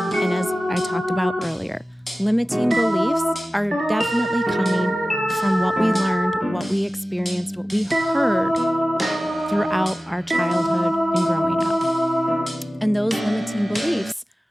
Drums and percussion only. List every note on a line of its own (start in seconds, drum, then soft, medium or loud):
0.11 kick soft
0.11 open hi-hat soft
0.76 closed hi-hat medium
1.41 kick soft
1.41 open hi-hat soft
2.06 closed hi-hat medium
2.71 kick soft
2.71 open hi-hat soft
3.35 closed hi-hat soft
4.00 kick soft
4.00 open hi-hat soft
4.66 closed hi-hat soft
5.30 kick soft
5.30 open hi-hat soft
5.95 closed hi-hat soft
6.61 kick soft
6.61 open hi-hat soft
7.26 closed hi-hat soft
7.70 open hi-hat soft
7.90 kick soft
7.90 open hi-hat soft
8.56 closed hi-hat soft
9.00 snare medium
9.00 ride medium
9.86 closed hi-hat soft
10.30 open hi-hat soft
10.51 kick soft
10.51 open hi-hat soft
11.16 closed hi-hat soft
11.60 open hi-hat soft
11.81 kick soft
11.81 open hi-hat soft
12.46 closed hi-hat medium
13.11 kick soft
13.11 ride medium
13.75 kick soft
13.75 hi-hat pedal medium
13.75 ride medium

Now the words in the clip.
And as I talked about earlier, limiting beliefs are definitely coming from what we learned, what we experienced, what we heard throughout our childhood and growing up. And those limiting beliefs